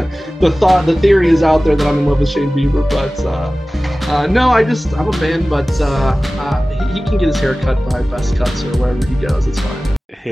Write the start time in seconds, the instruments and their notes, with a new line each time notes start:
Already playing: soft synth lead D5
0.13 analog polysynth D#3 D4 C5
0.40 fm bass C2, analog polysynth D#3 D4 C5
0.68 analog polysynth D#3 D4 A#4, snare, clap
0.96 fm bass C2, analog polysynth D#3 D4 D5
1.23 analog polysynth G3 D4 B4, soft synth lead B4
1.51 fm bass G1, analog polysynth G3 D4 B4
1.79 analog polysynth G3 D4 B4, soft synth lead C5, snare, clap
2.07 fm bass G1, analog polysynth G3 D4 B4
2.35 analog polysynth G3 D4 B4, soft synth lead B4
2.63 fm bass G1, analog polysynth G3 D4 B4
2.77 soft synth lead D5
2.90 analog polysynth G3 D4 B4, snare, clap
3.18 fm bass C2, analog polysynth D#3 D4 C5, soft synth lead A#4
3.32 soft synth lead C5
3.74 fm bass C2, analog polysynth D#3 D4 D#5
4.01 analog polysynth D#3 D4 C5, snare, clap
4.29 fm bass C2, analog polysynth D#3 D4 C5
4.57 analog polysynth D#3 D4 A#4
4.85 fm bass C2, analog polysynth D#3 D4 C5
5.13 analog polysynth D#3 D4 F4, snare, clap
5.40 fm bass C2, analog polysynth D#3 D4 C5
5.68 string machine D3 G3 A#3 G4, analog polysynth G3 D4 A#4, soft synth lead A#4, kick, crash
5.96 fm bass G1, analog polysynth G3 D4 C5, soft synth lead D5
6.10 kick
6.24 analog polysynth G3 D4 C5, snare, clap
6.51 fm bass G1, analog polysynth G3 D4 A#4, soft synth lead D#5, kick
6.79 analog polysynth G3 D4 A#4, soft synth lead F5
7.07 fm bass G1, analog polysynth G3 D4 F4, soft synth lead D5, kick
7.35 analog polysynth G3 D4 A#4, snare, clap
7.63 fm bass G1, analog polysynth G3 D4 A#4, soft synth lead C5, kick
7.77 soft synth lead A#4
7.90 analog polysynth G3 D4 A#4, kick, closed hi-hat
8.18 fm bass G1, analog polysynth G3 D4 F4, closed hi-hat
8.33 kick
8.46 analog polysynth G3 D4 A#4, snare, clap, closed hi-hat
8.74 fm bass G1, analog polysynth G3 D4 A#4, kick, closed hi-hat
9.01 analog polysynth G3 D4 A#4, kick, closed hi-hat
9.29 fm bass G1, analog polysynth G3 D4 A#4, kick, closed hi-hat
9.57 analog polysynth G3 D4 C5, snare, clap, closed hi-hat
9.85 fm bass G1, analog polysynth G3 D4 A#4, closed hi-hat